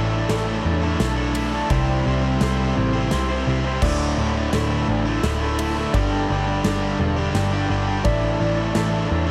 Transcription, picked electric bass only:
0.00 0.24 A1 loud
0.29 0.60 A1 loud
0.65 0.95 E2 loud
1.00 1.61 B1 loud
1.70 2.01 C2 loud
2.06 2.37 C2 medium
2.41 2.72 C2 loud
2.77 3.07 A1 loud
3.12 3.43 C2 loud
3.47 3.78 C2 medium
3.82 4.13 D1 loud
4.18 4.48 D1 medium
4.53 4.83 D1 loud
4.88 5.19 A1 loud
5.23 5.84 D1 loud
5.94 6.24 G1 loud
6.30 6.60 G1 loud
6.64 6.95 G1 loud
6.99 7.30 E1 loud
7.34 7.65 G1 loud
7.70 8.00 G1 loud
8.05 8.35 A1 loud
8.40 8.71 A1 medium
8.75 9.06 A1 loud
9.11 9.31 E2 loud

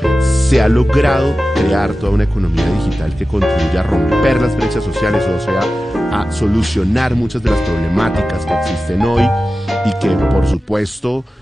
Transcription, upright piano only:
0.04 1.01 E4 medium
0.04 0.53 A4 medium
0.04 0.55 C5 medium
0.55 0.88 A4 medium
0.89 1.06 C5 medium
1.07 1.54 F#4 medium
1.07 1.56 A#4 medium
1.07 1.40 C#5 medium
1.38 1.56 C5 medium
1.55 1.85 D#3 medium
1.55 1.85 G#3 medium
1.55 1.85 C#4 medium
1.55 1.85 F#4 medium
1.55 2.54 A#4 medium
2.57 2.87 C3 medium
2.57 2.87 F3 soft
2.57 2.87 A#3 soft
2.57 2.87 D4 medium
3.41 3.91 F4 medium
3.41 4.39 G4 medium
3.41 4.11 C#5 loud
3.91 4.56 D#3 medium
3.91 4.56 G#3 medium
3.91 4.56 C#4 medium
3.91 4.10 F4 medium
4.11 5.08 D#4 medium
4.11 5.08 F4 medium
4.11 4.62 C5 loud
4.61 4.95 G#4 medium
4.96 5.12 C5 medium
5.13 5.61 F4 medium
5.13 6.09 G#4 medium
5.13 5.43 C#5 medium
5.47 5.63 C5 medium
5.62 6.59 C#4 soft
5.62 6.59 F4 medium
5.62 6.59 A#4 medium
5.94 6.59 F3 medium
5.94 6.59 A#3 medium
5.94 6.59 D#4 medium
5.94 6.59 G4 medium
7.47 7.95 D#4 medium
7.47 7.96 G4 medium
7.47 8.11 C5 medium
7.96 8.12 F3 medium
7.96 8.12 A#3 medium
7.96 8.13 D#4 medium
7.96 8.13 G4 medium
8.15 9.14 G4 medium
8.15 8.48 C5 medium
8.15 8.22 D#5 medium
8.47 9.13 C5 medium
8.47 9.13 D#5 medium
8.47 9.00 G5 medium
9.00 9.16 G#5 medium
9.17 9.69 A#4 medium
9.17 9.69 D5 medium
9.17 9.69 G5 medium
9.68 10.16 A#4 medium
9.68 10.16 D5 medium
9.68 10.20 F5 medium
10.02 10.54 D3 medium
10.02 10.54 G3 medium
10.02 10.54 C4 medium
10.02 10.53 E4 medium
10.20 10.53 G4 medium
10.20 10.54 A#4 medium
10.20 10.28 E5 medium

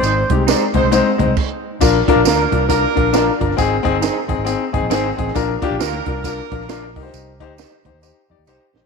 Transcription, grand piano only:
0.00 0.19 G#3 medium
0.00 0.20 C4 medium
0.00 0.20 D#4 medium
0.00 0.23 C5 medium
0.30 0.41 G#3 medium
0.30 0.41 C4 medium
0.30 0.42 D#4 medium
0.30 0.42 G4 medium
0.47 0.65 G#3 medium
0.47 0.65 C4 medium
0.47 0.65 D#4 medium
0.47 0.65 D5 medium
0.74 0.85 G#3 medium
0.74 0.86 C4 medium
0.74 0.86 D#4 medium
0.74 0.86 C5 loud
0.91 1.09 G#3 loud
0.91 1.09 C4 medium
0.91 1.09 D#4 loud
0.91 1.10 C5 loud
1.18 1.30 G#3 medium
1.18 1.30 C4 medium
1.18 1.30 D#4 medium
1.18 1.31 C5 medium
1.81 1.98 D4 loud
1.81 1.98 F4 loud
1.81 1.98 A#4 loud
2.08 2.19 D4 loud
2.08 2.19 F4 loud
2.08 2.19 A#4 loud
2.26 2.43 F4 medium
2.26 2.43 A#4 loud
2.51 2.63 D4 medium
2.51 2.63 F4 medium
2.51 2.63 A#4 medium
2.69 2.86 D4 loud
2.69 2.86 F4 medium
2.69 2.87 A#4 loud
2.95 3.07 D4 medium
2.95 3.07 F4 medium
2.95 3.08 A#4 loud
3.13 3.30 D4 loud
3.13 3.31 F4 loud
3.13 3.31 A#4 loud
3.40 3.51 D4 medium
3.40 3.52 F4 medium
3.40 3.52 A#4 loud
3.57 3.74 C4 loud
3.57 3.75 D#4 loud
3.57 3.75 G#4 loud
3.83 3.95 C4 loud
3.83 3.95 D#4 loud
3.83 3.96 G#4 loud
4.00 4.18 C4 medium
4.00 4.19 D#4 medium
4.00 4.19 G#4 loud
4.28 4.40 C4 medium
4.28 4.40 D#4 medium
4.28 4.40 G#4 loud
4.45 4.63 C4 loud
4.45 4.63 D#4 medium
4.45 4.64 G#4 loud
4.73 4.84 C4 medium
4.73 4.85 D#4 medium
4.73 4.85 G#4 loud
4.73 4.90 D#5 medium
4.90 5.08 C4 loud
4.90 5.08 D#4 loud
4.90 5.08 G#4 loud
4.90 5.32 G#5 medium
5.17 5.29 C4 medium
5.17 5.29 D#4 medium
5.17 5.29 G#4 loud
5.35 5.52 D4 loud
5.35 5.53 F4 loud
5.35 5.53 A#4 loud
5.62 5.73 D4 loud
5.62 5.74 F4 loud
5.62 5.74 G4 loud
5.79 5.97 D4 medium
5.79 5.97 F4 medium
5.79 5.98 A#4 medium
6.07 6.18 D4 medium
6.07 6.18 F4 medium
6.07 6.19 A#4 medium
6.24 6.42 D4 loud
6.24 6.42 F4 medium
6.24 6.42 A#4 loud
6.51 6.62 D4 medium
6.51 6.63 F4 medium
6.51 6.63 A#4 loud
6.69 6.86 D4 loud
6.69 6.86 F4 loud
6.69 6.87 A#4 loud
6.96 7.30 D#4 loud
6.96 7.30 G4 medium
6.96 7.01 A#4 medium
7.03 7.33 C5 loud
7.40 7.52 D#4 loud
7.40 7.52 G4 loud
7.40 7.52 C5 loud
7.58 7.75 D#4 medium
7.58 7.76 G4 medium
7.58 7.76 C5 loud
7.85 7.96 D#4 medium
7.85 7.97 G4 medium
7.85 7.97 C5 loud
8.02 8.20 D#4 medium
8.02 8.20 G4 medium
8.02 8.20 C5 medium
8.30 8.41 D#4 medium
8.30 8.41 G4 medium
8.30 8.42 D5 loud
8.47 8.64 D#4 loud
8.47 8.65 G4 loud
8.47 8.65 C5 loud
8.75 8.86 D#4 medium
8.75 8.86 G4 medium
8.75 8.86 C5 medium

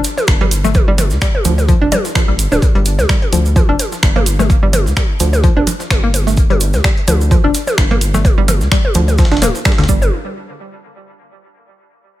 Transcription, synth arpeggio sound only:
0.41 0.43 G3 loud
0.64 0.69 A3 medium
0.88 0.90 G3 loud
1.22 1.27 G3 medium
1.45 1.53 F3 medium
1.69 1.74 F3 loud
1.82 1.88 D4 loud
1.92 1.97 G3 medium
2.15 2.20 F3 medium
2.28 2.31 G3 medium
2.52 2.56 D4 medium
2.75 2.78 G3 loud
3.09 3.14 G3 medium
3.33 3.40 F3 medium
3.56 3.61 F3 loud
3.69 3.75 D4 loud
4.16 4.20 A#3 loud
4.39 4.43 A3 medium
4.63 4.65 G3 loud
4.97 5.02 G3 medium
5.20 5.28 F3 medium
5.44 5.49 F3 loud
5.57 5.63 D4 loud
6.04 6.08 A#3 loud
6.27 6.31 A3 medium
6.50 6.53 G3 loud
6.84 6.89 G3 medium
7.08 7.15 F3 medium
7.31 7.36 F3 loud
7.44 7.50 D4 loud
7.91 7.95 A#3 loud
8.14 8.18 A3 medium
8.38 8.40 G3 loud
8.72 8.77 G3 medium
8.95 9.03 F3 medium
9.19 9.24 F3 loud
9.32 9.38 D4 loud
9.42 9.50 A#3 loud
9.65 9.71 G3 loud
9.78 9.81 D3 medium
9.89 10.11 G3 medium

